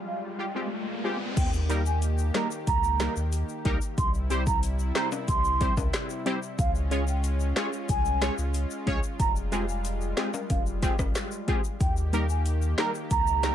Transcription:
Already playing: analog synth pad G3 G#3 F4, riser
0.06 flute F5
0.39 synth stab F4 G4, flute G5
0.55 synth stab G#3 C4 F4 G4
1.04 synth stab G#3 C4 F4 G4, flute G#5
1.37 sub bass D#2, analog synth pad D#3 A#3 G4, flute G5, kick, closed hi-hat, crash, shaker
1.53 shaker
1.69 synth stab G3 A#3 D#4 G4 A#4, closed hi-hat, shaker
1.86 flute G#5, shaker
2.02 closed hi-hat, shaker
2.18 shaker
2.34 synth stab G3 A#3 D#4 G4 A#4, flute A#5, snare, clap, closed hi-hat
2.51 shaker
2.67 sub bass C#2, flute A#5, kick, closed hi-hat, shaker
2.84 shaker
2.99 synth stab G3 A#3 D#4 G4 A#4, snare, clap, closed hi-hat, shaker
3.16 sub bass D#2, shaker
3.32 closed hi-hat, shaker
3.49 shaker
3.65 sub bass C#2, synth stab G3 A#3 D#4 G4 A#4, kick, closed hi-hat
3.82 shaker
3.98 sub bass C2, analog synth pad C3 G3 E4, flute C6, kick, closed hi-hat, shaker
4.14 shaker
4.30 synth stab G3 C4 E4 G4 C5, closed hi-hat, shaker
4.47 flute A#5, kick, shaker
4.63 closed hi-hat, shaker
4.79 shaker
4.95 synth stab G3 C4 E4 G4 C5, flute A#5, snare, clap, closed hi-hat
5.12 high timbale, shaker
5.28 sub bass C2, flute C6, kick, closed hi-hat, shaker
5.45 shaker
5.60 synth stab G3 C4 E4 G4 C5, kick, closed hi-hat, shaker
5.77 sub bass C#2, kick, high timbale, shaker
5.93 snare, clap, closed hi-hat, shaker
6.10 shaker
6.26 synth stab G3 C4 E4 G4 C5, closed hi-hat
6.43 shaker
6.59 sub bass C#2, analog synth pad G#3 C#4 F4, flute F5, kick, closed hi-hat, shaker
6.75 shaker
6.91 synth stab G#3 C#4 F4 G#4 C#5, closed hi-hat, shaker
7.08 flute G5, shaker
7.24 closed hi-hat, shaker
7.40 shaker
7.56 synth stab G#3 C#4 F4 G#4 C#5, flute G#5, snare, clap, closed hi-hat
7.73 shaker
7.89 sub bass C2, flute G#5, kick, closed hi-hat, shaker
8.05 shaker
8.21 synth stab G#3 C#4 F4 G#4 C#5, snare, clap, closed hi-hat, shaker
8.38 sub bass C#2, shaker
8.54 closed hi-hat, shaker
8.71 shaker
8.86 sub bass C2, synth stab G#3 C#4 F4 G#4 C#5, kick, closed hi-hat
9.03 shaker
9.20 sub bass F1, analog synth pad G3, flute A#5, kick, closed hi-hat, shaker
9.36 shaker
9.52 synth stab G#3 C4 F4 G4 G#4, closed hi-hat, shaker
9.69 flute G#5, shaker
9.85 closed hi-hat, shaker
10.01 shaker
10.17 synth stab G#3 C4 F4 G4 G#4, flute G#5, snare, clap, closed hi-hat
10.34 high timbale, shaker
10.50 sub bass F1, flute F5, kick, closed hi-hat, high timbale, shaker
10.66 shaker
10.82 synth stab G#3 C4 F4 G4 G#4, flute G5, kick, snare, closed hi-hat, shaker
10.99 sub bass G1, kick, cross-stick, high timbale, shaker
11.15 snare, clap, closed hi-hat, shaker
11.32 shaker
11.47 synth stab G#3 C4 F4 G4 G#4, flute G#5, kick, closed hi-hat
11.64 shaker
11.80 sub bass D#2, analog synth pad D#3 A#3 G4, flute G5, kick, closed hi-hat, shaker
11.97 shaker
12.13 synth stab G3 A#3 D#4 G4 A#4, closed hi-hat, shaker
12.29 flute G#5, shaker
12.46 closed hi-hat, shaker
12.62 shaker
12.78 synth stab G3 A#3 D#4 G4 A#4, flute A#5, snare, clap, closed hi-hat
12.95 shaker
13.11 sub bass C#2, flute A#5, kick, closed hi-hat, shaker
13.27 shaker
13.43 synth stab G3 A#3 D#4 G4 A#4, snare, clap, closed hi-hat, shaker

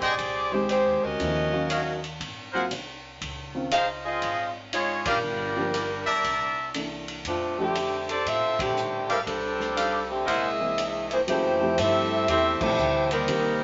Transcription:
Already playing: upright bass G#1
0.01 saxophone section C4 G4 G#4 D5, trumpet section G#4 C5 D#5 G5, kick, ride
0.18 upright bass C2, kick, ride
0.52 upright piano D#3 G#3 C4 G4, saxophone section G#3 D#4 G4 C5
0.69 saxophone section G#3 D#4 G4 C5, hi-hat pedal, ride
0.86 upright bass D#2
1.03 upright bass D2, saxophone section C#4 F#4 A#4 D#5
1.19 upright bass D#2, upright piano D3 F3 C4 E4, kick, ride
1.52 upright piano D#3 F#3 C#4 F5
1.70 trumpet section F#4 C#5 D#5 F5, hi-hat pedal, ride
2.04 ride
2.20 upright bass G#1, kick, ride
2.53 upright piano F#3 A#3 C4 F4, trumpet section G#4 A#4 C5 F#5
2.71 upright bass C2, hi-hat pedal, ride
3.21 upright bass C#2, kick, ride
3.55 upright piano D#3 C4 C#4 F4
3.71 saxophone section D#4 G#4 C5 F5, trumpet section F4 C5 D#5 F5, hi-hat pedal, ride
4.06 saxophone section C4 F4 G#4 D#5
4.22 upright bass G#1, kick, ride
4.73 saxophone section G#3 D#4 F4 C#5, hi-hat pedal, ride
5.05 saxophone section G3 D4 F4 A#4, trumpet section G4 A#4 D5 F5, kick, ride
5.23 upright bass G1
5.56 upright piano F3 A#3 D4 G4
5.74 hi-hat pedal, ride
6.06 upright bass B1, trumpet section A#4 D5 E5 A5, ride
6.24 upright bass C2, kick, ride
6.74 upright piano E3 A#3 D4 A4, hi-hat pedal, ride
7.08 ride
7.25 upright bass F2, saxophone section A3 C4 D4 F4, kick, ride
7.58 saxophone section D3 A3 C4 G4, upright piano F3 A3 D4 G4
7.75 hi-hat pedal, ride
8.09 saxophone section C4 G4 A4 D5, ride
8.26 upright bass A2, saxophone section C4 F4 A4 E5, kick, ride
8.59 saxophone section D3 A3 C4 G4, kick, ride
8.77 hi-hat pedal
9.09 saxophone section G3 C4 E4 A#4, trumpet section G4 A4 D5 F5, ride
9.26 upright bass C2, saxophone section G3 C4 D4 A4, kick, ride
9.60 snare
9.76 trumpet section G4 A4 D5 F5, hi-hat pedal, ride
10.11 saxophone section D3 A3 C4 G4
10.26 upright bass C2, trombone section G#3 A#3 E4, saxophone section A#3 G#4 D#5 E5, trumpet section G#4 A#4 C5 F#5, kick, ride
10.60 upright piano E3 A#3 C4 G#4
10.78 hi-hat pedal, ride
11.11 trombone section E3 G#3 C4, saxophone section A#3 E4 G#4 C5, ride
11.27 upright bass F2, trombone section E3 A3 C4, upright piano F#3 A#3 C#4 F4 G#4, saxophone section A3 E4 G4 C5, kick, ride
11.61 upright piano F3 A3 C4 E4 G4
11.78 upright bass G2, trombone section A3 C4 E4, saxophone section C4 G4 A4 E5, kick, hi-hat pedal, ride
12.28 upright bass E2, trombone section A3 C4 E4, saxophone section C4 G4 A4 E5, kick, ride
12.60 trombone section E3 A3 C4, upright piano F3 A3 C4 E4 A4, saxophone section A3 E4 G4 C5, muted upright bass stroke, kick, crash
12.78 upright bass D2, hi-hat pedal
13.11 trombone section D#3 G3 A#3, saxophone section G3 C4 D#4 A#4, ride
13.28 upright bass C2, upright piano D#3 G3 A#3 C4 G4, kick, ride

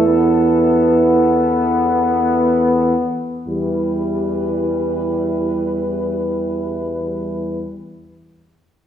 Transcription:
Already playing: tuba E2, euphonium E3, french horn section E4, flugelhorn A4
0.06 trombone section B3
3.46 tuba E2, euphonium E3, trombone section G3, french horn section E4, flugelhorn B4

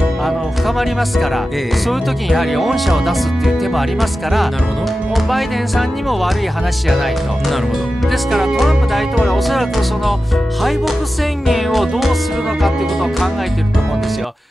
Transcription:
0.00 upright bass B1, cello C#4, ukulele E4 F#4 B4 E5, steel-string acoustic guitar E5, kick
0.28 cello B3, ukulele E4 F#4 E5
0.43 upright bass B1, steel-string acoustic guitar C#5
0.56 upright bass F#1, ukulele E4 F#4 B4 E5, kick, clap
0.85 upright bass G#1, ukulele E4 F#4 E5, steel-string acoustic guitar B4
1.13 upright bass F#1, ukulele E4 F#4 B4 E5, steel-string acoustic guitar B4, kick
1.43 upright bass A1
1.58 steel-string acoustic guitar G#4
1.71 upright bass B1, ukulele E4 F#4 B4 E5, kick, clap
1.99 upright bass C#2, ukulele E4 F#4 E5, steel-string acoustic guitar G#4
2.28 upright bass E2, cello B3, ukulele E4 G#4 B4 E5, steel-string acoustic guitar E5, kick
2.57 cello C#4, ukulele E4 G#4 E5
2.72 upright bass E2, steel-string acoustic guitar C#5
2.86 upright bass B1, ukulele E4 G#4 B4 E5, kick, clap
3.15 upright bass E2, cello B3, ukulele E4 G#4 E5, steel-string acoustic guitar B4
3.44 upright bass B1, ukulele E4 G#4 B4 E5, steel-string acoustic guitar B4, kick
3.72 upright bass C#2
3.87 steel-string acoustic guitar G#4
4.01 upright bass D#2, cello G#3, ukulele E4 G#4 B4 E5, kick, clap
4.30 upright bass E2, steel-string acoustic guitar G#4
4.59 upright bass A1, cello A3, ukulele E4 G#4 A4 C#5, steel-string acoustic guitar E5, kick
4.87 ukulele E4 G#4 A4, clap
5.02 upright bass A1, steel-string acoustic guitar C#5
5.15 upright bass E2, ukulele E4 G#4 A4 C#5, kick, clap
5.44 upright bass G#2, ukulele E4 G#4 A4, steel-string acoustic guitar B4
5.72 upright bass E2, ukulele E4 G#4 A4 C#5, steel-string acoustic guitar B4, kick
6.02 upright bass G#1
6.16 steel-string acoustic guitar A4
6.30 upright bass A1, ukulele E4 G#4 A4 C#5, kick, clap
6.58 upright bass B1, ukulele E4 A4, steel-string acoustic guitar A4
6.87 upright bass C#2, ukulele E4 G#4 B4 C#5, steel-string acoustic guitar E5, kick, crash
7.16 upright bass C#2, cello G#3, ukulele E4 G#4 C#5, clap, tambourine
7.31 steel-string acoustic guitar C#5
7.44 upright bass C#2, cello B3, ukulele E4 G#4 B4 C#5, clap
7.73 upright bass B1, ukulele E4 G#4 C#5, steel-string acoustic guitar B4, tambourine
8.02 cello C#4, ukulele E4 G#4 B4 C#5, kick
8.31 steel-string acoustic guitar G#4, tambourine
8.58 upright bass C#2, ukulele E4 B4 C#5, clap
8.88 upright bass A1, cello C#4, tambourine
9.16 upright bass B1, cello B3, ukulele E4 F#4 B4 E5, steel-string acoustic guitar E5, kick
9.45 upright bass B1, ukulele E4 F#4 E5, clap, tambourine
9.60 steel-string acoustic guitar C#5
9.74 upright bass B1, ukulele E4 F#4 B4 E5, clap
10.03 upright bass A1, steel-string acoustic guitar B4, tambourine
10.31 ukulele E4 F#4 B4 E5, kick
10.60 steel-string acoustic guitar G#4, tambourine
10.88 upright bass B1, ukulele E4 F#4 B4 E5, clap
11.17 upright bass D#2, tambourine
11.45 upright bass E2, cello B3, ukulele E4 G#4 B4 E5, steel-string acoustic guitar E5, kick
11.74 upright bass E2, ukulele E4 G#4 E5, clap, tambourine
11.89 steel-string acoustic guitar C#5
12.02 upright bass E2, cello D#4, ukulele E4 G#4 B4 E5, clap
12.31 upright bass D#2, ukulele E4 G#4 E5, steel-string acoustic guitar B4, tambourine
12.60 cello C#4, ukulele E4 G#4 B4 E5, kick
12.89 steel-string acoustic guitar G#4, tambourine
13.03 cello B3
13.16 upright bass E2, ukulele E4 G#4 B4 E5, clap
13.46 upright bass G#1, cello G#3, tambourine
13.74 upright bass A1, cello A3, ukulele E4 G#4 A4 C#5, steel-string acoustic guitar E5, kick
14.03 upright bass A1, clap, tambourine
14.17 steel-string acoustic guitar C#5

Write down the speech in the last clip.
あの深まりますから、ええ、そういう時にやはり恩赦を出すっていう手もありますから、なるほどバイデンさんにも悪い話じゃないと。なるほどですから、トランプ大統領はおそらくその敗北宣言をどうするのかっていうことを考えてると思うんですよ。